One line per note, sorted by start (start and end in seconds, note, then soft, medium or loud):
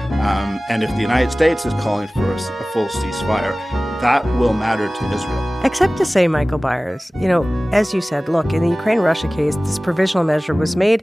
0.00 0.12 A5 medium
0.04 0.10 C2 medium
0.09 0.31 C#2 medium
0.09 0.32 C#2 medium
0.09 0.32 C#3 medium
0.09 0.32 G#3 medium
0.09 0.32 B3 medium
0.09 0.32 C#4 medium
0.09 0.32 F4 medium
0.09 1.02 F5 medium
0.09 1.65 G#5 medium
0.09 0.61 G#5 medium
0.09 0.37 B5 medium
0.38 0.49 A#5 medium
0.63 0.89 G#5 medium
0.87 1.09 G#1 medium
0.87 1.09 G#2 medium
0.87 1.09 C#3 soft
0.87 1.09 G#3 soft
0.87 1.09 B3 soft
0.87 1.09 C#4 soft
0.87 1.09 F4 medium
0.87 1.02 F#5 medium
1.03 2.01 G#4 medium
1.03 2.01 B4 medium
1.03 1.88 F5 medium
1.13 1.35 C#2 medium
1.13 1.35 C#3 soft
1.13 1.35 G#3 soft
1.13 1.35 B3 soft
1.13 1.35 C#4 soft
1.13 1.35 F4 medium
1.64 1.86 G#1 medium
1.64 1.87 G#1 medium
1.64 1.87 G#2 medium
1.64 1.87 C#3 medium
1.64 1.87 G#3 soft
1.64 1.86 B3 medium
1.64 1.87 B3 soft
1.64 1.86 C#4 soft
1.64 1.86 F4 medium
1.64 1.87 F4 medium
1.64 2.13 G#5 medium
2.16 2.38 F#1 loud
2.16 2.38 F#2 medium
2.16 2.38 C#3 medium
2.16 2.38 F#3 loud
2.16 2.38 G#3 medium
2.16 2.38 A#3 medium
2.16 2.39 A#3 medium
2.16 2.38 F#4 medium
2.16 2.39 F#4 medium
2.16 2.69 C#5 medium
2.16 2.42 F#5 medium
2.16 4.25 A#5 loud
2.20 3.09 A#4 medium
2.46 2.68 D#5 medium
2.71 2.83 C#5 medium
2.85 2.90 C#5 medium
2.93 3.15 C#2 medium
2.93 3.16 C#2 medium
2.93 3.16 C#3 medium
2.93 3.15 G#3 soft
2.93 3.16 G#3 soft
2.93 3.15 A#3 soft
2.93 3.16 A#3 soft
2.93 3.16 F#4 medium
2.98 3.03 B4 medium
3.10 4.08 C#4 medium
3.10 3.57 A#4 loud
3.19 3.41 F#1 medium
3.19 3.42 F#2 medium
3.19 3.42 C#3 soft
3.19 3.42 F#3 medium
3.19 3.41 G#3 soft
3.19 3.42 G#3 soft
3.19 3.41 A#3 soft
3.19 3.42 A#3 soft
3.19 3.41 F#4 medium
3.19 3.42 F#4 medium
3.60 3.66 C#5 medium
3.71 3.93 C#2 medium
3.71 3.94 C#2 medium
3.71 3.94 C#3 medium
3.71 3.93 G#3 medium
3.71 3.94 G#3 soft
3.71 3.93 A#3 soft
3.71 3.94 A#3 soft
3.71 3.94 F#4 medium
3.71 4.21 G#4 medium
3.71 4.21 A#4 medium
3.71 4.09 D#5 loud
4.13 4.19 E5 medium
4.24 4.45 B1 medium
4.24 4.46 B1 medium
4.24 4.46 B2 medium
4.24 4.46 D#3 medium
4.24 4.46 F#3 medium
4.24 4.46 B3 medium
4.24 4.46 D#4 medium
4.24 6.05 D#4 medium
4.24 4.46 F#4 medium
4.24 6.05 F#4 medium
4.24 6.05 B4 loud
4.24 5.83 G#5 loud
5.01 5.23 F#1 medium
5.01 5.24 F#1 medium
5.01 5.24 F#2 medium
5.01 5.23 D#3 soft
5.01 5.24 F#3 soft
5.01 5.24 B3 soft
5.01 5.24 D#4 soft
5.01 5.24 F#4 medium
5.27 5.50 B1 medium
5.27 5.51 B1 soft
5.27 5.51 B2 medium
5.27 5.50 D#3 soft
5.27 5.51 F#3 soft
5.27 5.50 B3 soft
5.27 5.51 B3 soft
5.27 5.50 D#4 soft
5.27 5.50 F#4 soft
5.27 5.51 F#4 medium
5.81 6.04 F#1 medium
5.81 6.04 F#2 medium
5.81 6.04 D#3 medium
5.81 6.04 F#3 soft
5.81 6.04 B3 soft
5.81 6.04 D#4 soft
5.81 6.04 F#4 soft
5.81 6.05 F#4 medium
5.81 6.35 F#5 medium
6.35 6.57 B1 medium
6.35 6.58 B1 medium
6.35 6.57 B2 medium
6.35 6.57 D3 medium
6.35 6.57 F#3 medium
6.35 6.58 B3 medium
6.35 6.57 F#4 medium
6.89 7.00 E5 medium
7.14 7.36 F#1 medium
7.14 7.36 F#2 soft
7.14 7.36 D3 soft
7.14 7.36 F#3 soft
7.14 7.36 B3 soft
7.14 7.36 F#4 soft
7.14 7.26 F#5 medium
7.39 7.62 B1 medium
7.39 7.62 B2 medium
7.39 7.62 D3 medium
7.39 7.62 F#3 medium
7.39 7.62 B3 medium
7.39 7.62 F#4 medium
7.39 8.41 F#4 medium
7.39 8.41 B4 medium
7.39 7.53 D5 medium
7.53 7.66 C#5 medium
7.66 7.72 F#5 medium
7.79 7.85 E5 medium
7.91 8.03 D5 medium
8.18 8.42 C#5 medium
8.44 8.65 G1 medium
8.44 8.66 G1 medium
8.44 8.66 G2 medium
8.44 8.65 D3 medium
8.44 8.65 G3 medium
8.44 8.65 B3 medium
8.44 9.43 D4 medium
8.44 8.66 G4 medium
8.44 8.68 G4 soft
8.44 8.55 B4 medium
8.70 9.47 G4 medium
8.70 9.47 B4 medium
8.70 9.18 D5 medium
9.21 9.43 D2 medium
9.21 9.43 D2 soft
9.21 9.43 D3 soft
9.21 9.43 G3 soft
9.21 9.44 B3 soft
9.21 9.44 G4 soft
9.21 9.34 C#5 medium
9.48 9.69 G1 loud
9.48 9.70 G1 medium
9.48 9.69 G2 medium
9.48 9.69 D3 medium
9.48 9.69 G3 medium
9.48 9.70 B3 medium
9.48 10.48 D4 soft
9.48 9.69 G4 medium
9.48 10.48 G4 medium
9.48 10.22 B4 medium
10.51 10.73 F2 medium
10.51 10.73 C#3 medium
10.51 10.73 F3 medium
10.51 10.73 G#3 medium
10.51 10.73 B3 medium
10.51 10.73 F4 medium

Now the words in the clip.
Um, and if the United States is calling for a, a, full ceasefire, that will matter to Israel. Except to say, Michael Byers, you know, as you said, look, in the Ukraine Russia case, this provisional measure was made.